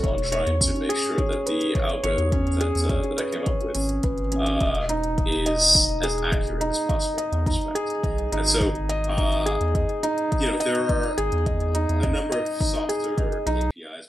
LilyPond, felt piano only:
\new Staff \with { instrumentName = "Felt piano" } { \time 4/4 \key cis \minor \tempo 4 = 105 cis''8 cis''8 cis'8 gis'8 cis''8 b'8 cis''8 cis''8 | cis'8 gis'8 cis''8 b'8 cis''8 cis'8 b'8 cis'8 | dis''8 dis'8 dis''8 dis''8 dis'8 gis'8 dis''8 dis'8 | dis''8 dis''8 dis'8 gis'8 dis''8 dis'8 dis''8 dis''8 |
dis'8 gis'8 dis''8 dis'8 dis''8 dis''8 dis'8 gis'8 | dis''8 dis'8 dis''8 dis''8 dis'8 gis'8 dis''8 dis'8 | }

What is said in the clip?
on trying to make sure that the algorithm that uh, that I came up with uh, is as accurate as possible in that respect, and so. Uh, you know, there are a number of softer KPIs,